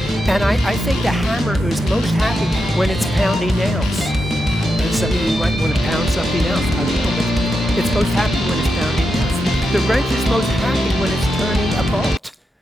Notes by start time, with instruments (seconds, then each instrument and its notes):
0.06 picked electric bass A1, distorted electric guitar D2 A2, lead electric guitar A4, snare
0.17 lead electric guitar G5
0.25 picked electric bass D1, distorted electric guitar D2 A2, lead electric guitar C5, kick, snare
0.39 picked electric bass C2, distorted electric guitar D2 A2, lead electric guitar A4, floor tom
0.50 lead electric guitar F4
0.58 picked electric bass A#1, distorted electric guitar A#2 F3 A#3, kick, open hi-hat
0.74 picked electric bass A#1, distorted electric guitar A#2 F3, snare
0.90 picked electric bass A#1, distorted electric guitar A#2 F3 A#3, kick, open hi-hat
1.07 picked electric bass A#1, distorted electric guitar A#2 F3, snare
1.22 picked electric bass G1, distorted electric guitar G2 D3 G3, kick, open hi-hat
1.39 picked electric bass D2, distorted electric guitar G2 D3, snare
1.55 picked electric bass G1, distorted electric guitar G2 D3, kick, open hi-hat
1.71 picked electric bass D2, distorted electric guitar G2 D3, snare
1.87 picked electric bass A1, distorted electric guitar A2 E3 A3, kick, open hi-hat
2.03 picked electric bass A1, distorted electric guitar A2 E3, snare
2.19 picked electric bass A1, distorted electric guitar A2 E3 A3, lead electric guitar E5 A5, kick, open hi-hat
2.36 picked electric bass C#2, distorted electric guitar A2 E3, lead electric guitar E5 A5, snare
2.52 picked electric bass D1, distorted electric guitar D2 A2 D3, lead electric guitar D5 G5, kick, open hi-hat
2.68 picked electric bass A1, distorted electric guitar D2 A2, lead electric guitar D5 G5, snare
2.85 picked electric bass D1, distorted electric guitar D2 A2, lead electric guitar C5 F5, kick, open hi-hat
3.01 picked electric bass C2, distorted electric guitar D2 A2, lead electric guitar C5 F5, snare
3.17 picked electric bass A#1, distorted electric guitar A#2 F3 A#3, lead electric guitar A#5, kick, open hi-hat
3.34 picked electric bass A#1, distorted electric guitar A#2 F3, snare
3.50 picked electric bass A#1, distorted electric guitar A#2 F3 A#3, kick, open hi-hat
3.66 picked electric bass F#1, distorted electric guitar A#2 F3, snare
3.82 picked electric bass G1, distorted electric guitar G2 D3 G3, kick, open hi-hat
3.98 picked electric bass D2, distorted electric guitar G2 D3, lead electric guitar G5, snare
4.15 picked electric bass G1, distorted electric guitar G2 D3, kick, open hi-hat
4.30 picked electric bass D2, distorted electric guitar G2 D3, snare
4.46 picked electric bass A1, distorted electric guitar A2 E3 A3, kick, open hi-hat
4.63 picked electric bass A1, distorted electric guitar A2 E3, lead electric guitar D5, snare
4.78 picked electric bass A1, distorted electric guitar A2 E3 A3, lead electric guitar A4, kick, open hi-hat
4.94 picked electric bass E1, distorted electric guitar A2 E3, lead electric guitar A4, snare
5.10 picked electric bass D1, distorted electric guitar D2 A2 D3, lead electric guitar C5, kick, open hi-hat
5.26 picked electric bass A1, distorted electric guitar D2 A2, lead electric guitar D5, snare
5.43 picked electric bass D1, distorted electric guitar D2 A2, kick, snare
5.59 picked electric bass C2, distorted electric guitar D2 A2, snare
5.74 picked electric bass F1, distorted electric guitar F2 C3 F3, lead electric guitar D4 D5, kick, crash
5.92 snare
6.07 picked electric bass F1, overdriven electric guitar F2 C3 F3, kick, crash
6.23 distorted electric guitar F2 C3 F3, snare
6.40 picked electric bass F1, overdriven electric guitar F2 C3 F3, lead electric guitar C4 C5, kick, crash
6.56 picked electric bass D1, lead electric guitar D4 D5, snare
6.64 kick
6.72 picked electric bass F1, distorted electric guitar F2 C3 F3, kick, crash
6.87 distorted electric guitar F2 C3 F3, overdriven electric guitar F2 C3 F3, lead electric guitar C4 C5, snare
6.96 kick
7.04 picked electric bass A#1, distorted electric guitar A#2 F3 A#3, lead electric guitar D4 D5, kick, crash
7.20 snare
7.37 picked electric bass A#1, overdriven electric guitar A#2 F3 A#3, kick, crash
7.52 distorted electric guitar A#2 F3 A#3, snare
7.69 picked electric bass A#1, overdriven electric guitar A#2 F3 A#3, lead electric guitar D4 D5, kick, crash
7.85 picked electric bass G1, snare
7.93 kick
8.00 picked electric bass A#1, distorted electric guitar A#2 F3 A#3, kick, crash
8.16 overdriven electric guitar A#2 F3 A#3, distorted electric guitar A#2 F3 A#3, lead electric guitar D4 D5, snare
8.25 kick
8.32 picked electric bass F1, distorted electric guitar F2 C3 F3, lead electric guitar F4 F5, kick, crash
8.49 snare
8.65 picked electric bass F1, overdriven electric guitar F2 C3 F3, lead electric guitar G4 G5, kick, crash
8.80 distorted electric guitar F2 C3 F3, snare
8.97 picked electric bass F1, overdriven electric guitar F2 C3 F3, lead electric guitar F4 F5, kick, crash
9.14 picked electric bass D1, snare
9.22 kick
9.29 picked electric bass F1, distorted electric guitar F2 C3 F3, kick, crash
9.44 overdriven electric guitar F2 C3 F3, distorted electric guitar F2 C3 F3, lead electric guitar F4 F5, snare
9.54 kick
9.61 picked electric bass C2, distorted electric guitar C3 G3 C4, lead electric guitar G4 G5, kick, crash
9.78 snare
9.93 picked electric bass C2, overdriven electric guitar C3 G3 C4, kick, crash
10.08 distorted electric guitar C3 G3 C4, snare
10.26 picked electric bass C2, overdriven electric guitar C3 G3 C4, lead electric guitar E4 E5, kick, crash
10.42 picked electric bass A#1, snare
10.50 kick
10.58 picked electric bass C2, distorted electric guitar C3 G3 C4, lead electric guitar C4 C5, kick, snare
10.74 overdriven electric guitar C3 G3 C4, distorted electric guitar C3 G3 C4, lead electric guitar E4 E5, snare
10.90 picked electric bass F1, distorted electric guitar F2 C3 F3, lead electric guitar G4 G5, kick, crash
11.07 snare
11.23 picked electric bass F1, overdriven electric guitar F2 C3 F3, lead electric guitar A4 A5, kick, crash
11.38 distorted electric guitar F2 C3 F3, snare
11.55 picked electric bass F1, overdriven electric guitar F2 C3 F3, lead electric guitar G4 G5, kick, crash
11.71 picked electric bass D1, snare
11.79 kick
11.87 picked electric bass A1, distorted electric guitar F2 C3 F3, kick, crash
12.02 distorted electric guitar F2 C3 F3, overdriven electric guitar C3 F3, lead electric guitar G4 G5, snare
12.06 overdriven electric guitar F2
12.12 kick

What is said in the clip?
And I, I think the hammer is most happy when it's pounding nails. And some of you might want to pound something else. I don't know, but it's most happy when it's pounding nails. The, the wrench is most happy when it's turning a bolt.